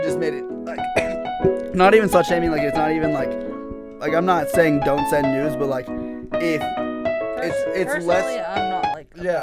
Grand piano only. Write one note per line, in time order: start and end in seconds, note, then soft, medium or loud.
0.08 0.48 F#4 medium
0.78 0.94 F#5 medium
0.97 1.22 E5 loud
1.25 1.41 F#5 medium
1.42 1.67 C#5 medium
2.13 2.30 G#5 loud
2.29 2.58 F#5 medium
2.58 2.75 E5 loud
2.75 3.03 G#5 loud
3.03 3.18 E5 medium
3.19 3.87 C#5 medium
4.38 4.54 C#5 medium
4.54 4.82 E5 loud
4.82 4.99 G#5 loud
4.98 5.26 A5 loud
5.24 5.40 E5 loud
5.43 5.85 D#5 medium
6.34 6.64 D#5 loud
6.61 6.77 F#5 loud
6.77 7.03 D#5 medium
7.05 7.46 E5 loud
7.50 8.13 C#5 medium
8.11 8.57 E5 loud
8.56 8.84 F#5 loud
8.83 8.94 G#5 loud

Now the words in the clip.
just made it like not even slut shaming. Like it's not even like like I'm not saying don't send news, but like if It's- Pers- it's less- personally, I'm not like Yeah.